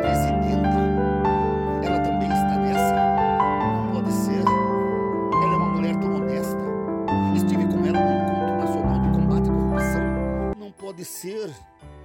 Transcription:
\new Staff \with { instrumentName = "Grand piano" } { \time 4/4 \key g \mixolydian \tempo 4 = 68 << { \tuplet 3/2 { f''4 g''8~ g''8 a''4 } f''8 g''8 f''16 g''16 a''16 b''16 | a''4 b''4 c'''2 | a''4 g''4. r8 <e'' d''' g''' c''''>4 | } \\ { d,16 g16 d'16 g'16 b'16 g'16 a'16 d'16 d16 g16 d'16 g'16 b'16 g'16 a'16 d'16 | a,16 g16 e'16 g'16 c''16 g'16 a'16 e'16 e16 g16 e'16 g'16 c''16 g'16 a'16 e'16 | g,16 f16 e'16 f'16 d''16 f'16 b'16 e'16 c,16 e16 g'16 e'16 d''16 e'16 c''16 g'16 | } >> }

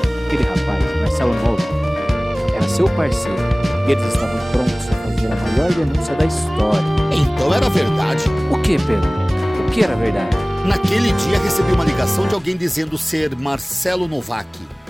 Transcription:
<<
  \new Staff \with { instrumentName = "Harmonica" } { \time 4/4 \key g \minor \tempo 4 = 117 r1 | r1 | f''8 g''4 f''4 g''8. r8. | r1 |
r1 | r4. c''8 bes'8 c''16 c''4~ c''16 | }
  \new Staff \with { instrumentName = "Tenor saxophone" } { \time 4/4 \key g \minor bes'8 bes'4. c''8 cis''4 d''8~ | d''8 c''8 cis''8 c''8 cis''8 d''4.~ | d''4. r2 f'8~ | f'8 g'4. f'8 g'4 bes'8 |
fis'8 fis'8 a'4 fis'4 f'4 | g'1 | }
  \new Staff \with { instrumentName = "Tonewheel organ" } { \time 4/4 \key g \minor <d' ees' bes'>1 | <bes f' a'>1~ | <bes f' a'>1 | <d' f' g'>1 |
<fis c' ees'>1 | <bes f' a'>1 | }
  \new Staff \with { instrumentName = "Clean electric guitar" } { \time 4/4 \key g \minor r4. <c g bes ees'>16 r8 <c g bes ees'>16 <c g bes ees'>16 r16 <c g bes ees'>16 r8 <g bes ees'>16 | <g, f bes d'>16 r4 r16 <g, f bes d'>16 r8 <g, f bes d'>16 <g, f bes d'>16 r16 <g, f bes d'>16 r8 <f bes d'>16 | r4. <g, f bes d'>16 r8 <g, f bes d'>16 <g, f bes d'>16 r16 <g, f bes d'>16 r8 <f bes d'>16 | <ees g bes d'>16 r4 r16 <ees g bes d'>16 r8 <ees g bes d'>16 <ees g bes d'>16 r16 <ees g bes d'>16 r8 <g bes d'>16 |
<d fis c' ees'>16 r4 r16 <d fis c' ees'>16 r8 <d fis c' ees'>16 <d fis c' ees'>16 r16 <d fis c' ees'>16 r8 <fis c' ees'>16 | <g, f bes d'>16 r4 r16 <g, f bes d'>16 r8 <g, f bes d'>16 <g, f bes d'>16 r16 <g, f bes d'>16 r8 <f bes d'>16 | }
  \new Staff \with { instrumentName = "Fingered electric bass" } { \clef bass \time 4/4 \key g \minor bes,,4 c,8. ees,8. bes,,8 r16 d,8 r16 | g,,4 g,8. f,,8. bes,,8. g,8. | f,,4 g,,8. bes,,8. f,,8 r16 d,8 r16 | ees,4 ees8. d,8. g,8. ees8. |
d,4 d,8. fis,8. c,8 r16 a,,8 r16 | g,,4 g,8. f,,8. bes,,8. g,8. | }
  \new DrumStaff \with { instrumentName = "Drums" } \drummode { \time 4/4 <hh bd>16 hh16 hh16 <hh bd>16 <hh sn>8 <hh bd>8 <hh bd>16 sn16 hh16 bd16 <hh sn>16 hh16 hh16 hh16 | <hh bd>8 <hh sn>16 <hh bd>16 <hh sn>16 hh16 <hh bd>8 <hh bd>8 hh16 bd16 <hh sn>8 hh8 | <hh bd>16 hh16 hh16 <hh bd>16 <hh sn>16 sn16 <hh bd>8 <hh bd>8 hh16 bd16 <hh sn>16 hh16 <hho bd>16 hh16 | <hh bd>8 hh16 <hh bd>16 <hh sn>16 hh16 <hh bd>8 <hh bd>8 hh16 bd16 <hh sn>8 hh8 |
<hh bd>16 hh16 hh16 <hh bd>16 <hh sn>8 <hh bd>8 <hh bd>8 hh16 <bd sn>16 <hh sn>16 hh16 hh16 hh16 | <hh bd>8 hh16 <hh bd>16 <hh sn>16 <hh sn>16 <hh bd>8 <hh bd>8 hh16 bd16 <hh sn>8 hh8 | }
>>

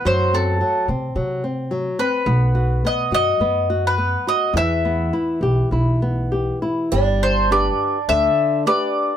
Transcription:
<<
  \new Staff \with { instrumentName = "Mandolin" } { \time 4/4 \key e \minor \tempo 4 = 104 c''8 a'4 r2 b'8~ | b'4 dis''8 dis''4~ dis''16 b'8. dis''8 | e''2.~ e''8 r8 | \key g \major r8 c''8 d''4 e''4 d''4 | }
  \new Staff \with { instrumentName = "Twelve-string acoustic guitar" } { \time 4/4 \key e \minor r1 | r1 | r1 | \key g \major d'1 | }
  \new Staff \with { instrumentName = "Nylon-string guitar" } { \time 4/4 \key e \minor fis8 c'8 fis8 c'8 fis8 c'8 fis8 c'8 | b8 fis'8 b8 fis'8 b8 fis'8 b8 fis'8 | e8 b8 e'8 g'8 e'8 b8 g'8 e'8 | \key g \major g4 <d' g' b'>4 d4 <d' g' b'>4 | }
  \new Staff \with { instrumentName = "Upright bass" } { \clef bass \time 4/4 \key e \minor fis,4. c8 c2 | b,,4. fis,8 fis,2 | e,4. b,,8 b,,2 | \key g \major g,,2 d,8 r4. | }
>>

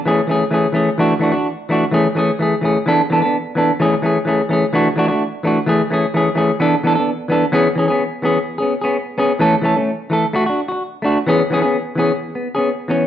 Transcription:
\new Staff \with { instrumentName = "Clean electric guitar" } { \time 4/4 \key a \major \tempo 4 = 128 <e a cis' gis'>16 r16 <e a cis' gis'>16 r16 <e a cis' gis'>16 r16 <e a cis' gis'>16 r16 <e a d' fis'>16 r16 <e a d' fis'>16 <d' fis'>16 r8 <e a d' fis'>16 r16 | <e a cis' gis'>16 r16 <e a cis' gis'>16 r16 <e a gis'>16 r16 <e a cis' gis'>16 r16 <e b d' a'>16 r16 <e b d' a'>16 <b d' a'>16 r8 <e b d' a'>16 r16 | <e a cis' gis'>16 r16 <e a cis' gis'>16 r16 <e a cis' gis'>16 r16 <e a cis' gis'>16 r16 <e a d' fis'>16 r16 <e a d' fis'>16 <a d' fis'>16 r8 <e a d' fis'>16 r16 | <e a gis'>16 r16 <e a cis' gis'>16 r16 <e a cis' gis'>16 r16 <e a cis' gis'>16 r16 <e b d' a'>16 r16 <e b d' a'>16 <b d' a'>16 r8 <e b d' a'>16 r16 |
<e b cis' gis'>16 r16 <e cis' gis'>16 <b cis' gis'>16 r8 <e b cis' gis'>16 r8 <b cis' gis'>16 r16 <b cis' gis'>16 r8 <b cis' gis'>16 r16 | <e a cis' a'>16 r16 <e a cis' a'>16 <a cis'>16 r8 <e a a'>16 r16 <a fis'>16 <d' fis'>16 r16 fis'16 r8 <a d' fis'>16 r16 | <e b cis' gis'>16 r16 <e b cis' gis'>16 <b cis' gis'>16 r8 <e b cis' gis'>16 r8 b16 r16 <b cis' gis'>16 r8 <e b cis'>16 r16 | }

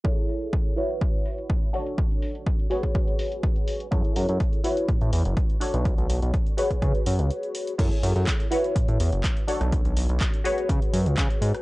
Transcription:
<<
  \new Staff \with { instrumentName = "Analog polysynth" } { \time 4/4 \key a \major \tempo 4 = 124 <e' gis' a' cis''>4. <e' fis' b' cis''>2 <d' fis' a' cis''>8~ | <d' fis' a' cis''>4. <fis' gis' b' cis''>2~ <fis' gis' b' cis''>8 | <e' gis' a' cis''>4. <e' fis' b' cis''>2 <d' fis' a' cis''>8~ | <d' fis' a' cis''>4. <fis' gis' b' cis''>2~ <fis' gis' b' cis''>8 |
<e' gis' a' cis''>4. <e' fis' b' cis''>2 <d' fis' a' cis''>8~ | <d' fis' a' cis''>4. <fis' gis' b' cis''>2~ <fis' gis' b' cis''>8 | }
  \new Staff \with { instrumentName = "Analog synth bass" } { \clef bass \time 4/4 \key a \major r1 | r1 | fis,16 r16 fis,16 fis,16 r4 a,16 a,16 e,16 fis,,16 r8. b,,16~ | b,,16 b,,16 b,,16 b,,16 r4 cis16 r16 fis,16 cis,16 r4 |
fis,16 r16 fis,16 fis,16 r4 a,16 a,16 e,16 fis,,16 r8. b,,16~ | b,,16 b,,16 b,,16 b,,16 r4 cis16 r16 fis,16 cis,16 cis16 r16 gis,16 r16 | }
  \new DrumStaff \with { instrumentName = "Drums" } \drummode { \time 4/4 bd8 hho16 hh16 bd8 hho16 hh16 bd16 hh16 hho16 hh16 bd16 hh16 hho16 hh16 | bd16 hh16 hho16 hh16 <hh bd>16 hh16 hho16 <hh bd>16 <hh bd>16 hh16 hho16 hh16 <hh bd>16 hh16 hho16 hh16 | <hh bd>16 hh16 hho16 hh16 <hh bd>16 hh16 hho16 hh16 <hh bd>16 hh16 hho16 hh16 <hh bd>16 hh16 hho16 hh16 | <hh bd>16 hh16 hho16 hh16 <hh bd>16 hh16 hho16 <hh bd>16 <hh bd>16 hh16 hho16 hh16 hh16 hh16 hho16 hh16 |
<cymc hh bd>16 hh16 hho16 hh16 <hc hh bd>16 hh16 hho16 hh16 <hh bd>16 hh16 hho16 hh16 <hc hh bd>16 hh16 hho16 <hh ss>16 | <hh bd>16 hh16 hho16 hh16 <hc hh bd>16 hh16 hho16 hh16 <hh bd>16 hh16 hho16 hh16 <hc hh bd>16 hh16 hho16 <hh ss>16 | }
>>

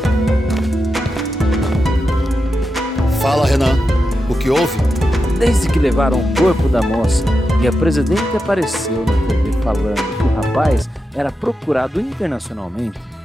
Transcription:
<<
  \new Staff \with { instrumentName = "Synth pluck" } { \time 4/4 \key a \minor \tempo 4 = 133 <b b'>8 <c' c''>4. <b b'>4 <a a'>4 | <b' b''>8 <c'' c'''>4. <b' b''>4 <a' a''>4 | <b' b''>8 <c'' c'''>4. <b' b''>4 <a' a''>4 | <b' b''>8 <c'' c'''>4. <b' b''>4 <a' a''>4 |
<b' b''>8 <c'' c'''>4. <b' b''>4 <a' a''>4 | <b' b''>8 <c'' c'''>4. <b' b''>4 <a' a''>4 | }
  \new Staff \with { instrumentName = "Synth keys" } { \time 4/4 \key a \minor a4 a8 e'8 a8 d'8 e'8 a'8 | c'4 c'8 a'8 c'8 e'8 a'8 c''8 | b,4 a8 g'8 b8 d'8 g'8 b'8 | b,4 a8 e'8 b8 c'8 e'8 b'8 |
a4 a8 e'8 a8 d'8 e'8 a'8 | c'4 c'8 a'8 c'8 e'8 a'8 c''8 | }
  \new Staff \with { instrumentName = "808-style bass" } { \clef bass \time 4/4 \key a \minor d,8 d,4. r4 d,8 d,16 d,16 | a,,8 a,,4~ a,,16 r8. a,4 e,8 | g,,8 g,,4~ g,,16 r8. d,8 g,,8 g,,8 | a,,8 a,,4 c,4 a,,8 r8 a,,8 |
d,8 d,4. r2 | a,,8 a,,4~ a,,16 r8. a,4 e,8 | }
  \new DrumStaff \with { instrumentName = "Drums" } \drummode { \time 4/4 <hh bd>8 <hh bd>8 hh8 hh16 hh16 \tuplet 3/2 { <hc hh>16 r16 r16 <hc hh>16 hh16 hh16 } <hh bd>16 <hc ss>16 hh16 bd16 | <hh bd>8 <hh bd>8 hh8 hh8 <hc hh>8 bd8 hh16 ss16 <hh bd>32 hh32 hh32 hh32 | <hh bd>8 <hh bd>8 hh8 hho8 <hc hh>8 <hh bd>32 hh32 hh32 hh32 <hh bd>16 <hc bd ss>16 hh32 hh32 hh32 hh32 | <hh bd>8 <hh bd>8 hh8 hh8 <hc hh>8 bd8 hh16 ss16 <hh bd>32 hh32 hh32 hh32 |
<hh bd>8 <hh bd>8 hh8 hh16 hh16 <hc hh>8 hh8 hh16 <hc ss>16 hh8 | <hh bd>8 <hh bd>8 hh8 hh8 <hc hh>8 bd8 hh16 ss16 <hh bd>32 hh32 hh16 | }
>>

